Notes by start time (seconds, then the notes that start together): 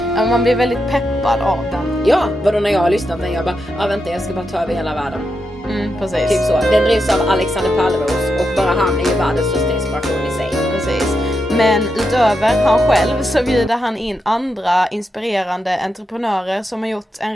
Already playing: F1 D#3 F#3 A3 F4 F5 F#5 A5 D#6
0.25 A1 D#4 F4 F#4 A4
0.73 A#1 A#2 A#3 C#4 G#4 A#4 C5 G#5 A#5 C6
1.04 C#2
1.23 A#1 C#4 G#4 A#4 C5
1.72 C2 C#4 D#4 G#4 A#4 C5
2.20 D2 C#4 G#4 A#4 D#5
2.69 D#2 D#3 F#3 C#4 D#4 F4 F#4 C#5 D#5 F5 C#6 D#6
2.99 C2
3.19 C#2 D#4 F4 F#4 A#4
3.68 D#2 D#4 F4 F#4 D#5
4.17 G1 D#4 F4 F#4 C#5
4.66 G#1 G#2 F#3 A#3 C4 F#4 G#4 A#4 F#5 G#5 A#5 C6
4.97 F1
5.14 F#1 C4 F#4 G#4 A#4
5.64 G#1 C4 F#4 G#4 C5
5.94 D#5 G#5
6.13 A#1 F#4 C5 D#5 F5
6.43 A#4 D#5
6.61 C#2 C#3 C#4 D#4 F4 G#4 C5, tambourine
6.91 C2 C5, tambourine
7.10 G#1 C#4 D#4 F4 G#4 A#4, clap, tambourine
7.41 tambourine
7.58 F1 C4 D#4 F4 F#4 A4 C5, tambourine
7.90 tambourine
8.08 C2 D#4 F4 F#4 A4 C5, clap, tambourine
8.38 tambourine
8.56 A#1 A#2 C#4 F4 G#4 A#4 C5, tambourine
8.87 C#2, tambourine
9.05 A#1 C#4 F4 G#4 A#4 D#5, clap, tambourine
9.37 C#4 F4 A#4, tambourine
9.55 C2 C#4 F4 G#4 A#4 D#5, tambourine
9.85 A#4, tambourine
10.03 D2 C#4 F4 G#4 A#4 C5 C#5, clap, tambourine
10.34 tambourine
10.52 D#2 D#3 C#4 D#4 F4 F#4 A#4 C#5, tambourine
10.82 C2 C5, tambourine
11.01 C#2 C#4 D#4 F4 F#4 G#4 A#4, clap, tambourine
11.32 tambourine
11.49 D#2 C#4 D#4 F4 F#4 A#4 C#5, tambourine
11.81 tambourine
11.99 G1 C#4 D#4 F4 F#4 A#4 C5, clap, tambourine
12.30 C#5, tambourine
12.48 G#1 G#2 C4 D#4 F#4 G#4 A#4 C5 D#5, tambourine
12.78 A#1, tambourine
12.96 C2 C4 D#4 F#4 G#4 C5, clap, tambourine
13.28 tambourine
13.46 G#1 C4 D#4 F#4 G#4 A#4, tambourine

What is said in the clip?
Ja, man blir väldigt peppad av den. Ja, vadå när jag har lyssnat den jag bara, ja vänta jag ska bara ta över hela världen. Mm, precis. Typ så. Den drivs av Alexander Pärleros och bara han är ju världens största inspiration i sig. Precis. Men utöver han själv så bjuder han in andra inspirerande entreprenörer som har gjort en